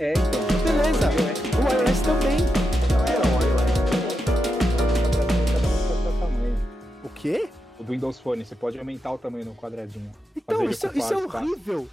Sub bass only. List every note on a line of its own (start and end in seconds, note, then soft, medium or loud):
0.50 0.65 D#1 loud
0.67 1.00 D#1 loud
1.01 1.09 A#1 loud
1.87 2.02 D#1 loud
2.04 2.37 D#1 loud
2.38 2.71 D#1 medium
2.73 3.06 B1 medium
3.24 3.40 B1 loud
3.41 3.74 B1 loud
3.75 3.84 F#1 loud
4.61 4.77 A#1 loud
4.78 5.11 A#1 loud
5.13 5.63 A#1 loud
5.64 6.63 D#1 loud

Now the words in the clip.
É, então. Beleza. O iOS, O iOS também. Não é, Não, o é iOS que também. Você dá pra deixar o quadradinho, cada um de cada tamanho. O quê? O do Windows Phone, você pode aumentar o tamanho do quadradinho. Então, isso, ocupar isso é horrível.